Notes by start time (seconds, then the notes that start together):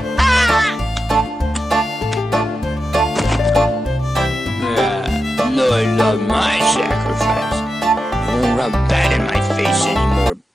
Already playing: A2 D3 A3 D4 F4
0.02 C5
0.17 D2 D3 D5
0.33 F5
0.48 D3 A3 D4 F4 D5 E5 A5
0.64 D5
0.79 A1 A2 F5
1.09 D3 A3 D4 F4 D5 A5
1.26 D4 F4
1.40 D2 D3 C5
1.56 D5
1.70 D3 A3 D4 F4 D5 F5 A5
2.01 A1 A2 A4
2.17 G4
2.32 D3 A3 D4 F4 D5 A5
2.62 D2 D3 C5
2.79 D5
2.93 D3 A3 D4 F4 D5 F5 A5
3.24 A1 A2 C5
3.39 D5
3.54 D3 A3 D4 F4 D5 F5 A5
3.85 C2 C3 C5
4.01 D5
4.15 E3 G3 C4 E4 C5 E5 G5
4.31 C4 E4
4.46 G1 A#2 E4
4.62 F4
4.76 C3 G3 C4 E4 G4 C5 G5
5.07 D2 D3 F5
5.23 E5
5.37 D3 A3 D4 F4 D5 A5
5.53 D5
5.68 A1 A2
5.85 F4
5.98 D3 A3 D4 F4 A4 D5 A5
6.14 D4 F4
6.29 D2 A3
6.46 D4
6.60 D3 A3 D4 F4 A#4 D5 A5
6.76 G4 G#4
6.90 A1 A2 D4 A4
7.06 D4 D5
7.20 D3 A3 D4 F4 D5 F5 A5
7.31 A5
7.37 D4
7.42 G5
7.51 D2 D3 D4 F5
7.67 E5
7.81 D3 A3 D4 F4 D5 A5
7.97 D4 C5
8.12 A1 E3 G4 D5
8.22 E5
8.28 D4
8.33 D5
8.43 D3 A3 F4 G4 C5 D5 A5
8.59 D4 A4
8.73 C2 C3 G3 G4
8.89 E4 C5
9.04 E3 G3 C4 E4 C5 G5
9.20 E4
9.34 G2 G4 C5
9.50 E4 D5
9.65 E3 G3 C4 E4 C5 E5 G5
9.81 E3 F5
9.95 C2 C3 A3 E5
10.11 F4 F5
10.26 F3 A3 C4 F4 C5 D5